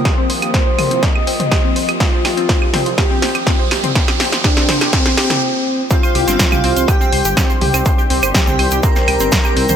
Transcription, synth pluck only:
\new Staff \with { instrumentName = "Synth pluck" } { \time 4/4 \key c \minor \tempo 4 = 123 g'16 c'16 c''16 g'16 c'16 c''16 g'16 c'16 c''16 g'16 c'16 c''16 g'16 c'16 c''16 g'16 | c'16 c''16 g'16 c'16 c''16 g'16 c'16 c''16 g'16 c'16 c''16 g'16 c'16 c''16 g'16 c'16 | c''16 g'16 c'16 c''16 g'16 c'16 c''16 g'16 c'16 c''16 g'16 g'16 r4 | <c' c''>16 <c'' c'''>16 <g' g''>16 <c' c''>16 <c'' c'''>16 <g' g''>16 <c' c''>16 <c'' c'''>16 <g' g''>16 <c' c''>16 <c'' c'''>16 <g' g''>16 <c' c''>16 <c'' c'''>16 <g' g''>16 <c' c''>16 |
<c'' c'''>16 <g' g''>16 <c' c''>16 <c'' c'''>16 <g' g''>16 <c' c''>16 <c'' c'''>16 <g' g''>16 <c' c''>16 <c'' c'''>16 <g' g''>16 <c' c''>16 <c'' c'''>16 <g' g''>16 <c' c''>16 <c'' c'''>16 | }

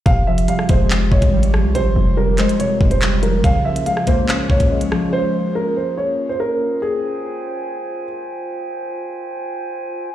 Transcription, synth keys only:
\new Staff \with { instrumentName = "Synth keys" } { \clef bass \time 4/4 \key f \minor \tempo 4 = 142 c8 f8 g8 aes8 c8 aes8 g8 f8 | c8 f8 g8 aes8 c8 aes8 g8 f8 | des8 f8 aes8 bes8 des'8 bes8 aes8 f8~ | f2 r2 |
r1 | r1 | }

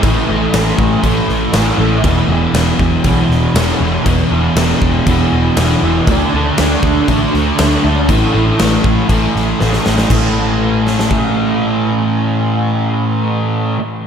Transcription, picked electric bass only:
\new Staff \with { instrumentName = "Picked electric bass" } { \clef bass \time 4/4 \key e \dorian \tempo 4 = 119 a,,8 a,,8 a,,8 a,,8 a,,8 a,,8 a,,8 a,,8 | e,,8 e,,8 e,,8 e,,8 b,,8 e,,8 e,,8 e,,8 | e,,8 e,,8 e,,8 e,,8 e,,8 e,,8 e,,8 e,,8 | d,8 d,8 d,8 d,8 a,,8 d,8 d,8 d,8 |
a,,8 a,,8 a,,8 a,,8 a,,8 a,,8 a,,8 a,,8 | a,,1~ | a,,1 | }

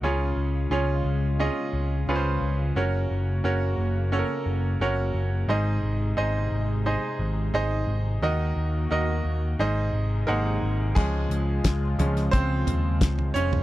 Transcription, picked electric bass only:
\new Staff \with { instrumentName = "Picked electric bass" } { \clef bass \time 4/4 \key des \major \tempo 4 = 88 des,8 des,8 des,8 des,8. r16 des,8 des,8 des,8 | ges,,8 ges,,8 ges,,8 ges,,8. r16 ges,,8 ges,,8 ges,,8 | aes,,8 aes,,8 aes,,8 aes,,8. r16 aes,,8 aes,,8 aes,,8 | ees,8 ees,8 ees,8 ees,8 aes,,8 aes,,8 aes,,8 aes,,8 |
des,8 des,8 des,8 des,8 des,8 ees,8 des,8 f,,8 | }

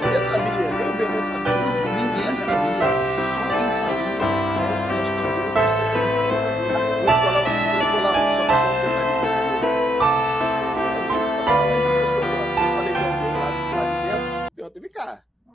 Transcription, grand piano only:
\new Staff \with { instrumentName = "Grand piano" } { \time 4/4 \key g \mixolydian \tempo 4 = 83 << { <g' b' d''>2 <b' d'' g''>4. f''8 | <g' c'' e''>4 d''4 <e' g' c''>4 r4 | \key a \minor <a' c'' e''>2 <d'' e'' a''>4. gis''8 | <c'' e'' a''>2 <a'' d'''>4. c'''8 |
<d'' f'' b''>4. a''8 g''4. f''8 | } \\ { b,,8 <g d' f'>8 <g d' f'>8 <g d' f'>8 b,,8 <g d' f'>8 <g d' f'>8 <g d' f'>8 | c,8 <g c' e'>8 <g c' e'>8 <g c' e'>8 g,8 <g c' e'>8 <g c' e'>8 <g c' e'>8 | a,,8 <a c' e'>8 <a c' e'>8 <a c' e'>8 b,,8 <gis d' e'>8 <gis d' e'>8 <gis d' e'>8 | c,8 <a c' e'>8 <a c' e'>8 <a c' e'>8 c,8 <a c' e'>8 <a c' e'>8 <a c' e'>8 |
d,8 <f b f'>8 <f b f'>8 <f b f'>8 d,8 <f b f'>8 <f b f'>8 <f b f'>8 | } >> }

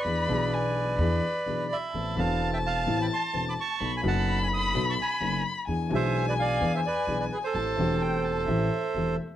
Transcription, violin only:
\new Staff \with { instrumentName = "Violin" } { \time 4/4 \key a \minor \tempo 4 = 128 b''4 gis''4 b''4. r8 | a''1 | b''1 | gis''1 |
a''4 g''8 a''8 e''4. r8 | }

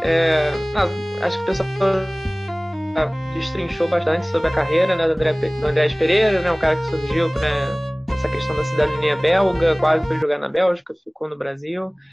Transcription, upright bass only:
\new Staff \with { instrumentName = "Upright bass" } { \clef bass \time 6/8 \tempo 4. = 82 c,4. g,4. | c,4. g,4. | c,4. g,4. | c,4. c,4 c8 |
c,4. c,4 c8 | c,4. c,4 c8 | c,4. c,4 c8 | }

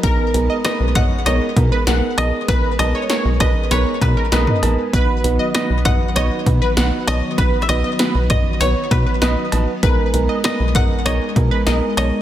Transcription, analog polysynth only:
\new Staff \with { instrumentName = "Analog polysynth" } { \time 4/4 \key gis \minor \tempo 4 = 98 ais'8 r16 dis''16 b'8 dis''16 r16 cis''16 r8 b'16 fis''16 r16 dis''16 r16 | b'8 r16 cis''16 cis''8 b'16 r16 b'16 r8 ais'16 dis''8. r16 | b'8 r16 dis''16 b'8 dis''16 r16 cis''16 r8 b'16 fis''16 r16 dis''16 r16 | b'8 r16 dis''16 b'8 dis''16 r16 cis''16 r8 b'16 dis''8. r16 |
b'8 r16 dis''16 b'8 dis''16 r16 cis''16 r8 b'16 dis''16 r16 cis''16 r16 | }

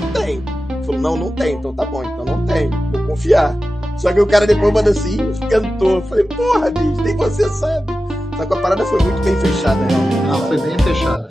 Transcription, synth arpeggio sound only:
\new Staff \with { instrumentName = "Synth arpeggio sound" } { \time 5/4 \key c \mixolydian \tempo 4 = 134 e'4 d'8 c'8 c'8 bes8 c'4 d'8 e'8 | f'8 e'8 d'8 g'4 f'8 d'8 d'8 f'8 d'8 | ees'4 d'8 c'8 c'8 bes8 c'4 d'8 ees'8 | f'8 e'8 d'8 g'4 f'8 d'8 d'8 f'8 d'8 |
e'4 d'8 c'8 c'8 bes8 c'4 d'8 e'8 | }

